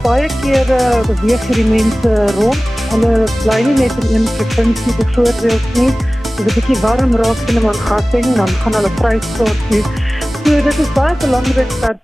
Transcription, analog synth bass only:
\new Staff \with { instrumentName = "Analog synth bass" } { \clef bass \time 4/4 \key a \minor \tempo 4 = 121 r8 c,16 g,,16 r8 c,16 c,16 r8 c,16 c,16 r8 c,16 c,16 | r8 c,16 g,,16 r8 c,16 c,16 r8 c,16 c,16 r8 c,16 g,,16 | r8 a,,16 a,16 r8 a,,16 a,,16 r8 a,,16 a,,16 r8 a,,16 a,,16 | r8 a,,16 a,16 r8 a,,16 a,,16 r8 a,,16 a,,16 r8 a,,16 a,,16 |
r8 a,,16 a,16 r8 a,,16 a,,16 r8 a,,16 a,,16 r8 a,,16 a,,16 | r8 a,,16 a,16 r8 a,,16 a,,16 r8 a,,16 a,,16 r8 a,,16 a,,16 | }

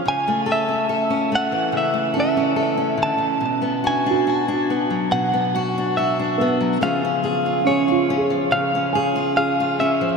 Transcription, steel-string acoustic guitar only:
\new Staff \with { instrumentName = "Steel-string acoustic guitar" } { \time 4/4 \key b \dorian \tempo 4 = 71 << { r16 a16 a'16 cis'16 a'16 cis'16 a8. a16 a'16 cis'16 a'16 cis'8. | r16 b16 fis'16 d'16 fis'16 d'16 b8. b16 fis'16 d'16 fis'16 d'16 b8 | <eis cis' eis' gis'>16 cis'16 gis'16 eis'16 gis'16 eis'16 cis'8. cis'16 gis'16 eis'16 gis'16 eis'16 cis'8 | } \\ { cis4.~ cis16 e16 cis4. d16 cis16 | b,4.~ b,16 fis16 b,4.~ b,16 fis16 | cis4.~ cis16 eis16 cis4.~ cis16 eis16 | } >> }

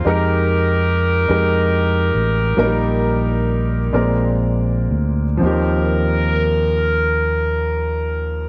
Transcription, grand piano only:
\new Staff \with { instrumentName = "Grand piano" } { \time 6/8 \key ees \major \tempo 4. = 43 <aes ees' g' bes'>4. <aes ees' g' bes'>4. | <bes, ges g bes ees' bes'>4. <bes, aes c' bes' d''>4. | <ees, f c' ees' g'>2. | }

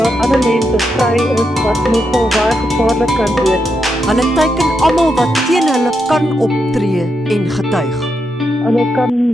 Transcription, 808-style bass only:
\new Staff \with { instrumentName = "808-style bass" } { \clef bass \time 4/4 \key b \phrygian \tempo 4 = 158 b,,8 b,,8 r8 b,,8. b,16 fis,4. | b,,8 b,,4 b,,4 b,,8 b,,8 a,,8 | a,,8 a,,4 a,,4 a,,4. | a,,8 a,,4 a,8 r2 |
r1 | r1 | }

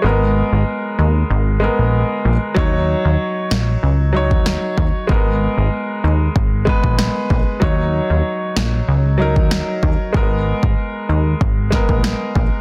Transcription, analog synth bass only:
\new Staff \with { instrumentName = "Analog synth bass" } { \clef bass \time 4/4 \key aes \dorian \tempo 4 = 95 aes,,8. aes,,16 r8 ees,8 aes,,8. bes,,8 r16 bes,,16 r16 | ees,8. ees,16 r8 bes,,8 des,8. ees,8 r16 ees,16 r16 | aes,,8. aes,,16 r8 ees,8 aes,,8. bes,,8 r16 bes,,16 r16 | ees,8. ees,16 r8 bes,,8 des,8. ees,8 r16 ees,16 r16 |
aes,,8. aes,,16 r8 ees,8 aes,,8. bes,,8 r16 bes,,16 r16 | }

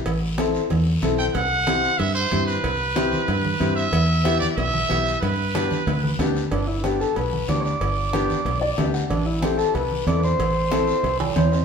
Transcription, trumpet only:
\new Staff \with { instrumentName = "Trumpet" } { \time 4/4 \key g \major \tempo 4 = 186 r2. r8 g''8 | fis''2 e''8 c''4 b'8~ | b'2.~ b'8 e''8~ | e''4. d''8 e''2 |
b'2. r4 | r1 | r1 | r1 |
r1 | }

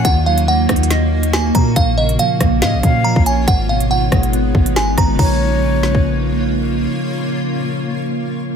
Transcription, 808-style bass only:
\new Staff \with { instrumentName = "808-style bass" } { \clef bass \time 4/4 \key bes \phrygian \tempo 4 = 140 ees,4. ees,2 bes,8 | bes,,4 r8 bes,,8 bes,16 bes,,16 bes,8. bes,,8. | aes,,4. aes,,4 aes,,4 aes,,8 | bes,,1 |
r1 | }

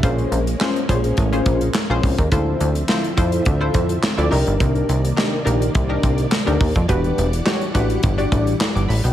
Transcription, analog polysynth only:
\new Staff \with { instrumentName = "Analog polysynth" } { \time 4/4 \key c \dorian \tempo 4 = 105 << { e''16 r2. r8. | r1 | r1 | r2. r16 d'''16 b''16 g''16 | } \\ { <des' f' aes' c''>8 r8 <des' f' aes' c''>16 r16 <des' f' aes' c''>8 r16 <des' f' aes' c''>8 r8 <des' f' aes' c''>8 r16 | <e' f' a' c''>8 r8 <e' f' a' c''>16 r16 <e' f' a' c''>8 r16 <e' f' a' c''>8 r8 <e' f' a' d''>16 <d' ees' g' bes'>8~ | <d' ees' g' bes'>8. r16 <d' ees' g' bes'>16 r16 <d' ees' g' bes'>8 r16 <d' ees' g' bes'>8 r8 <d' ees' g' bes'>8 r16 | <d' fis' g' b'>8 r8 <d' fis' g' cis''>16 r16 <d' fis' g' b'>8 r16 <d' fis' g' d''>8 r4 r16 | } >> }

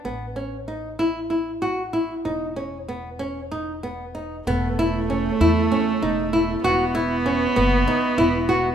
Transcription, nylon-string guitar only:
\new Staff \with { instrumentName = "Nylon-string guitar" } { \time 7/8 \key a \lydian \tempo 4 = 96 b8 cis'8 dis'8 e'8 e'8 fis'8 e'8 | dis'8 cis'8 b8 cis'8 dis'8 b8 dis'8 | b8 e'8 cis'8 e'8 cis'8 dis'8 e'8 | fis'8 e'8 cis'8 b8 dis'8 e'8 fis'8 | }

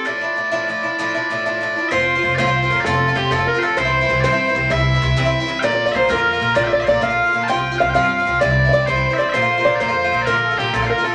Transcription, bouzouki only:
\new Staff \with { instrumentName = "Bouzouki" } { \time 12/8 \key d \minor \tempo 4. = 129 <a, f d' e'>8 <f d' e'>8 <a, f d' e'>8 <a, f d' e'>8 <a, f d' e'>8 <f d' e'>8 <a, f d' e'>8 <f d' e'>8 <a, f d' e'>8 <a, f d' e'>8 <a, f d' e'>8 <f d' e'>8 | \key f \major <a, f c' f'>16 <f c' f'>8 <f c' f'>16 <a, f c' f'>8 <a, f c' f'>16 <f c' f'>8 <f c' f'>16 <a, f c' f'>8 <a, f c' f'>16 <f c' f'>8 <f c' f'>16 <a, f c' f'>8 <a, f c' f'>16 <f c' f'>8 <f c' f'>16 <a, f c' f'>8 | <g, e c' e'>16 <e c' e'>8 <e c' e'>16 <g, e c' e'>8 <g, e c' e'>16 <e c' e'>8 <e c' e'>16 <g, e c' e'>8 <g, e c' e'>16 <e c' e'>8 <e c' e'>16 <g, e c' e'>8 <g, e c' e'>16 <e c' e'>8 <e c' e'>16 <g, e c' e'>8 | <bes, d bes f'>16 <d bes f'>8 <d bes f'>16 <bes, d bes f'>8 <bes, d bes f'>16 <d bes f'>8 <d bes f'>16 <bes, d bes f'>8 <bes, d bes f'>16 <d bes f'>8 <d bes f'>16 <bes, d bes f'>8 <bes, d bes f'>16 <d bes f'>8 <d bes f'>16 <bes, d bes f'>8 |
<g, f c' f'>16 <f c' f'>8 <f c' f'>16 <g, f c' f'>8 <g, f c' f'>16 <f c' f'>8 <f c' f'>16 <g, f c' f'>8 <g, e c' e'>16 <e c' e'>8 <e c' e'>16 <g, e c' e'>8 <g, e c' e'>16 <e c' e'>8 <e c' e'>16 <g, e c' e'>8 | <bes, d bes f'>16 <d bes f'>8 <d bes f'>16 <bes, d bes f'>8 <bes, d bes f'>16 <d bes f'>8 <d bes f'>16 <bes, d bes f'>8 <bes, d bes f'>16 <d bes f'>8 <d bes f'>16 <bes, d bes f'>8 <bes, d bes f'>16 <d bes f'>8 <d bes f'>16 <bes, d bes f'>8 | }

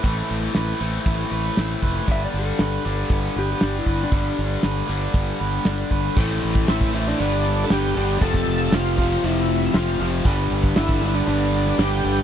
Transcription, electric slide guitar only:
\new Staff \with { instrumentName = "Electric slide guitar" } { \time 4/4 \key g \mixolydian \tempo 4 = 118 r1 | e''16 d''16 a'2 g'16 g'8 e'8 d'16 | d'8 r2. r8 | r1 |
r1 | r1 | }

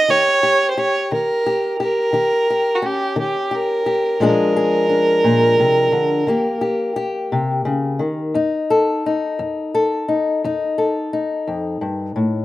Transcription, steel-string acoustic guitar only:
\new Staff \with { instrumentName = "Steel-string acoustic guitar" } { \time 12/8 \key ees \major \tempo 4. = 58 << { g'8 g'8 g'4 g'8 g'8 g'8 g'8 des'4 g'8 g'8 | <f aes d' aes'>8 aes'8 d'2 <bes g'>8 g'8 g'2 | ees'8 a'8 ees'4 a'8 ees'8 ees'8 a'8 ees'2 | } \\ { ees4 r8 ees4 r8 ees4 r8 ees4 r8 | bes,4 r8 bes,8 c8 d8 ees4 r8 c8 des8 ees8 | f,4 r8 f,4 r8 f,4 r8 f,8 g,8 a,8 | } >> }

